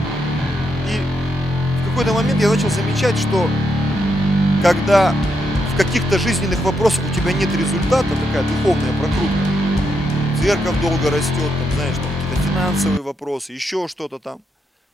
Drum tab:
RD |--------|--------|xxxxxxxx|xxxxxxxx|
SD |--------|--------|----o---|----o---|
BD |--------|--------|oo--o-o-|o---o-o-|

RD |xxxxxxxx|
SD |----o---|
BD |oo--o-o-|